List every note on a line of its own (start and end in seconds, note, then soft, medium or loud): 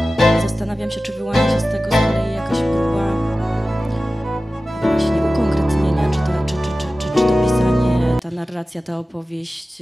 0.00 0.13 E2 medium
0.00 0.12 D4 medium
0.00 0.13 E4 medium
0.00 0.13 G#4 medium
0.00 0.18 E5 medium
0.18 0.40 A1 loud
0.18 0.37 E3 medium
0.18 0.37 A3 medium
0.18 0.37 C4 medium
0.18 0.37 E4 medium
0.18 0.37 A4 medium
0.18 0.37 C5 medium
0.18 0.38 E5 medium
0.18 0.37 A5 medium
0.75 1.19 C5 medium
1.18 1.35 B4 medium
1.33 1.55 A1 medium
1.33 1.53 E3 medium
1.33 1.53 A3 medium
1.33 1.53 C4 medium
1.33 1.53 E4 medium
1.33 1.53 A4 medium
1.33 1.62 C5 medium
1.33 1.53 C5 medium
1.33 1.53 E5 medium
1.33 1.53 A5 medium
1.62 1.90 D5 medium
1.91 2.14 A1 medium
1.91 2.10 E3 medium
1.91 2.10 A3 medium
1.91 2.10 C4 medium
1.91 2.10 E4 medium
1.91 2.10 A4 medium
1.91 2.11 C5 medium
1.91 2.11 E5 medium
1.91 2.46 E5 medium
1.91 2.11 A5 medium
2.22 2.36 A3 medium
2.22 2.35 A4 medium
2.37 3.35 C#4 medium
2.37 3.34 C#5 medium
2.50 4.71 A1 medium
2.50 4.81 E3 medium
2.50 4.71 B3 medium
2.50 4.81 B3 medium
2.50 4.71 C#4 medium
2.50 4.82 C#4 medium
2.50 4.82 E4 medium
2.50 4.71 A4 medium
3.39 3.66 F#4 medium
3.39 3.65 F#5 medium
3.66 3.80 E4 medium
3.66 3.81 E5 medium
3.80 3.88 D4 medium
3.80 3.87 D5 medium
3.94 4.23 C#4 medium
3.94 4.22 C#5 medium
4.24 4.39 B3 medium
4.24 4.37 B4 medium
4.52 4.60 C#4 medium
4.52 4.59 C#5 medium
4.66 5.66 E4 medium
4.66 5.64 E5 medium
4.82 7.03 D2 medium
4.82 7.12 D3 medium
4.82 7.02 F#3 medium
4.82 7.13 F#3 medium
4.82 7.13 A3 medium
4.82 7.02 D4 medium
4.82 7.13 D4 medium
4.82 7.02 E4 medium
4.82 7.14 E4 medium
5.68 5.82 A4 medium
5.68 5.81 A5 loud
5.97 6.12 G#4 medium
5.97 6.12 G#5 loud
6.12 6.27 F#4 medium
6.12 6.27 F#5 medium
6.26 6.42 E4 medium
6.26 6.40 E5 medium
6.56 6.84 D4 medium
6.56 6.83 D5 medium
6.83 6.92 C#4 medium
6.83 6.90 C#5 medium
6.98 7.13 D4 medium
6.98 7.12 D5 medium
7.12 8.19 B1 medium
7.12 8.19 B2 medium
7.12 8.19 D#3 medium
7.12 8.19 A3 medium
7.12 8.19 B3 medium
7.12 8.19 D#4 medium
7.12 7.97 D#4 medium
7.12 8.19 F#4 medium
7.12 7.96 D#5 loud
8.00 8.19 B3 medium
8.00 8.19 B4 medium